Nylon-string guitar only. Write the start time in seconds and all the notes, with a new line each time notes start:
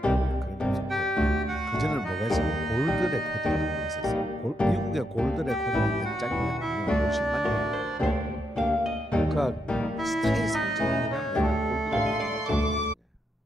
0.03 C3 D#3 G3 C4 G4
0.60 C3 D#3 G3 C4 G4
1.16 D3 A3 D4 F#4
1.73 D3 A3 D4 F#4
2.29 D#3 G3 A#3 D#4 G4
2.87 D#3 G3 A#3 D#4 G4
3.45 D#3 G3 A#3 D#4 G4
4.03 D#3 G3 A#3 D#4 G4
4.59 D3 G3 A#3 D4 G4
5.17 D3 G3 A#3 D4 G4
5.74 E3 G3 C#4 E4
6.30 E3 G3 C#4 E4
6.87 D3 A3 D4 F#4
7.44 D3 A3 D4 F#4
7.99 D3 A#3 D4 G4
8.56 D3 A#3 D4 G4
9.12 D#3 G3 A#3 D#4 G4
9.68 D#3 G3 A#3 D#4 G4
10.23 E3 A3 C#4 E4
10.79 E3 A3 C#4 E4
11.35 D3 A3 D4 G4
11.91 D3 A3 D4 G4
12.48 D3 A3 D4 F#4